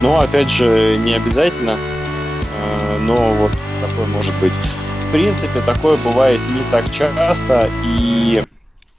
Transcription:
Already playing: C#2 E3 A3 C#4 E4
0.20 A1 A2 E3 A3 C#4 E4, kick, snare, ride
0.57 ride
0.92 A3 C#4 E4, ride
1.30 D2 D3 A3 D4 F#4, kick, crash
1.66 A3 D4 F#4, ride
2.04 D3 A3 D4 F#4, ride
2.41 D2 D3 A3 D4 E4 F#4, kick, snare, ride
2.79 ride
3.16 G#1 A3 D4 F#4, ride
3.53 G1 G2 D3 G3 B3 D4 G4, kick, ride
3.90 G3 B3 D4 G4, ride
4.27 G3 B3 D4 G4, ride
4.64 G1 G2 D3 G3 B3 D4 G4, kick, snare, ride
5.01 ride
5.38 B3 D4 G4, ride
5.42 G3
5.75 A1 A2 E3 A3 C#4 F#4, kick, crash
5.79 E4
6.12 C#4 E4, ride
6.17 A3
6.48 E3 A3 C#4, ride
6.53 E4
6.86 A1 A2 E3 A3 C#4 E4, kick, snare, ride
7.24 ride
7.60 A1 A3 C#4 E4, ride
7.96 C#2 A2 E3 A3 C#4 E4, kick, ride
8.34 A3 C#4 E4, ride

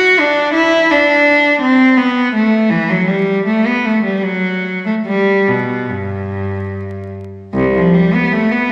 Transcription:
Already playing: F#4
0.19 D4
0.54 E4
0.91 D4
1.62 C4
1.97 B3
2.34 A3
2.70 E3
2.90 F#3
3.07 G3
3.46 A3
3.67 B3
3.86 A3
4.05 G3
4.23 F#3
4.86 A3
5.06 G3
5.48 B2
5.89 G2
7.54 C2
7.75 F3
7.94 G3
8.14 B3
8.32 A3
8.52 B3

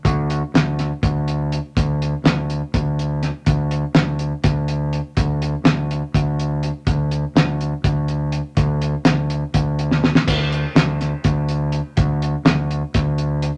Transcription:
0.05 D2, kick, closed hi-hat
0.30 closed hi-hat
0.54 D2, snare, closed hi-hat
0.79 snare, closed hi-hat
1.03 D2, kick, closed hi-hat
1.28 closed hi-hat
1.52 closed hi-hat
1.77 D2, kick, closed hi-hat
2.02 closed hi-hat
2.24 D2, snare, closed hi-hat
2.50 closed hi-hat
2.74 D2, kick, closed hi-hat
2.99 closed hi-hat
3.23 snare, closed hi-hat
3.46 D2, kick, closed hi-hat
3.71 closed hi-hat
3.95 D2, snare, closed hi-hat
4.19 closed hi-hat
4.44 D2, kick, snare, closed hi-hat
4.68 closed hi-hat
4.93 closed hi-hat
5.17 D2, kick, closed hi-hat
5.42 closed hi-hat
5.64 D2, snare, closed hi-hat
5.91 closed hi-hat
6.14 D2, kick, closed hi-hat
6.39 closed hi-hat
6.63 closed hi-hat
6.87 D2, kick, closed hi-hat
7.11 closed hi-hat
7.36 D2, snare, closed hi-hat
7.61 closed hi-hat
7.84 D2, kick, closed hi-hat
8.08 closed hi-hat
8.32 closed hi-hat
8.57 D2, kick, closed hi-hat
8.82 closed hi-hat
9.05 D2, snare, closed hi-hat
9.30 closed hi-hat
9.54 D2, kick, closed hi-hat
9.79 closed hi-hat
9.91 snare
10.04 snare
10.15 snare
10.27 D2, kick, closed hi-hat, crash
10.52 closed hi-hat
10.75 D2, snare, closed hi-hat
11.01 snare, closed hi-hat
11.24 D2, kick, closed hi-hat
11.49 closed hi-hat
11.72 closed hi-hat
11.97 D2, kick, closed hi-hat
12.22 closed hi-hat
12.45 D2, snare, closed hi-hat
12.71 closed hi-hat
12.94 D2, kick, snare, closed hi-hat
13.18 closed hi-hat
13.42 closed hi-hat

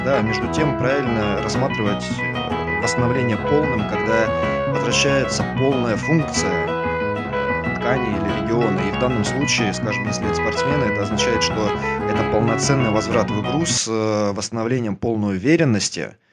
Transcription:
0.10 E4 G#4
0.18 C#2
0.26 F#4 B4
0.41 E2 E3 B3 E4 G#4
0.46 E4
0.56 C#2 E3 G#3 C#4 E4 G#4
0.81 C#3
0.88 E3 G#3 C#4 F#4 G#4 E5
1.06 C#2 E4 G#4
1.22 C#2 C#5
1.37 E3 G#3 C#4 G#4 E5
1.46 C#2
1.54 B1 F#3 B3 D#4 F#4
1.70 B2 B4
1.86 B1 F#3 B3 D#4 F#4 D#5
2.02 D#4
2.10 B2
2.19 B4
2.34 D#2 B3 D#4 F#4 D#5, muted steel-string acoustic guitar stroke
2.50 E2 E3 B3 E4 G#4
2.67 B4
2.75 E3
2.81 E3 B3 G#4 B4 E5
2.98 E2, muted clean electric guitar stroke
3.15 G#2 B4
3.31 B3 E4 G#4 E5
3.39 C#2
3.44 E4 B4
3.63 E2 B4
3.76 B1 E3 B3 E4 G#4 E5
3.92 E4 G#4
4.03 C#2
4.08 B4
4.24 E2 E3 B3 C#5
4.28 E4 G#4
4.43 C#2 E3 G#3 C#4 E4, muted steel-string acoustic guitar stroke
4.67 C#3
4.72 E3 G#3 B4 E5
4.76 G#4, muted steel-string acoustic guitar stroke
4.89 C#2 E4 C#5
5.08 C#2 C#5
5.24 E3 G#3 C#4 G#4 E5
5.31 C#2
5.39 B1 F#3 D#4 F#4, muted steel-string acoustic guitar stroke
5.55 B2 B4
5.70 B1 F#3 B3 D#4 F#4 D#5
5.88 D#4
5.95 B2
6.03 B4
6.19 D#2 F#3 B3 D#4 D#5, muted steel-string acoustic guitar stroke
6.34 E2 E3 B3 E4 G#4
6.51 B4
6.60 E3
6.67 E3 B3 E4 G#4 B4 E5
6.83 E2 G#4
7.00 G#2 B4
7.15 E3 B3 E4 G#4 E5
7.25 C#2
7.32 E4 B4
7.48 E2 B4
7.64 B1 E3 B3 E4 G#4 E5
7.80 E4 G#4
7.89 C#2
7.94 F#4 B4
8.12 E2 E3 B3 E4 G#4
8.28 C#2 G#3 C#4 E4 G#4, muted steel-string acoustic guitar stroke
8.53 C#3
8.58 E3 G#3 F#4 E5
8.63 C#4 G#4
8.78 C#2 E4 G#4
8.93 C#2 C#5
9.10 G#3 C#4 G#4 E5, muted steel-string acoustic guitar stroke
9.18 C#2
9.25 B1 F#3 B3 D#4 F#4
9.41 B2 B4
9.57 B1 F#3 B3 D#4 F#4 D#5
9.74 D#4
9.82 B2
9.91 B4
10.05 B1 F#3 B3 D#4 D#5, muted steel-string acoustic guitar stroke
10.22 E2 E4 G#4, muted steel-string acoustic guitar stroke, muted clean electric guitar stroke
10.39 B4
10.46 E3
10.55 B3 E4 G#4 B4 E5
10.70 E2 E4
10.86 G#2 B4
11.03 B3 E4 G#4 E5
11.11 C#2
11.19 E4 B4
11.34 E2 B4
11.50 B1 B3 E4 G#4 E5
11.66 E4 G#4
11.74 C#2
11.82 A4 B4
11.98 G#2 B3 E4 G#4
12.14 C#2 C#4 E4 G#4
12.39 C#3
12.48 C#4 E4 F#4 G#4 E5
12.63 C#2 E4
12.79 C#2 C#5
12.96 C#4 E4 G#4 E5
13.04 F#2
13.11 B1 F#3 B3 D#4
13.28 B2 B4
13.44 B1 F#3 B3 D#4 D#5
13.61 D#4
13.70 B2

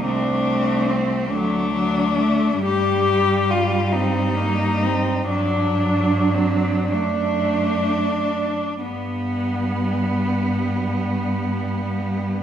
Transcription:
0.05 C2 A3 C4 D4
0.90 C4
1.30 D2 F#3 A3 D4
1.74 F#3
2.20 A3
2.63 G2 G3 G4
3.51 F4
3.92 C4 D#4
4.36 A#3
4.82 C4
5.30 G2 F#3 D4
6.35 C4
6.92 F#2 A3 D4
8.82 G2 G3 B3

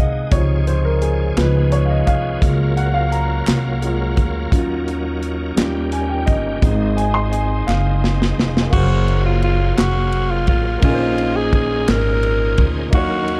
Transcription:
Already playing: C2 G#3 C4 D#4 D#5 F5 F#5 G#5
0.31 C#2 C3 F3 D#4 G#4 C#5, kick, closed hi-hat
0.67 C5, closed hi-hat
0.85 A#4
1.02 G#4, closed hi-hat
1.37 C#2 F3 B3 C#4 D#4 G#4 B4, snare, clap, closed hi-hat
1.72 C#5, closed hi-hat
1.85 F5
1.90 D#5
2.07 C2 F5, kick, closed hi-hat
2.41 C#2 F#3 G#3 A#3 F4 A#4, kick, closed hi-hat
2.77 F#5, closed hi-hat
2.94 F5
3.12 A#5, closed hi-hat
3.47 C2, snare, clap, closed hi-hat
3.82 G#3 A#3 F4, closed hi-hat
4.17 D2, kick, closed hi-hat
4.51 D#2 D#3 F#3 C#4 F4, kick, closed hi-hat
4.88 closed hi-hat
5.23 closed hi-hat
5.56 D#2 G3 C#4 F4 G4, snare, clap, closed hi-hat
5.92 G#5, closed hi-hat
6.09 G5
6.26 G1 D#5, kick, closed hi-hat
6.62 G#1 G#3 C4 D#4, kick, closed hi-hat
6.97 G#5, closed hi-hat
7.14 C6
7.31 G#5, closed hi-hat
7.67 F#1 F5, snare, clap
8.04 snare
8.22 snare
8.38 F1, snare
8.57 snare
8.69 F#1 F#3 A#3 F#4 G#4 C5 F5, kick, crash
8.73 G#4 C5 F5
9.08 ride
9.26 F4
9.42 F4, ride
9.78 F1 F#4, snare, clap, ride
10.12 ride
10.31 F4
10.47 A1 F4, kick, ride
10.79 A#1 A#2 A#3 C#4 D#4, kick, ride
10.84 F4 G#4 A#4
10.94 C5
11.18 ride
11.36 G#4
11.53 G#4, kick, ride
11.88 G#1 A#4, snare, clap, ride
12.23 ride
12.58 D2, kick, ride
12.90 D#2 D#3 A#3 D#4, kick, ride
12.94 D#3 F#3 A#3 F#4 C#5 F5
13.28 ride

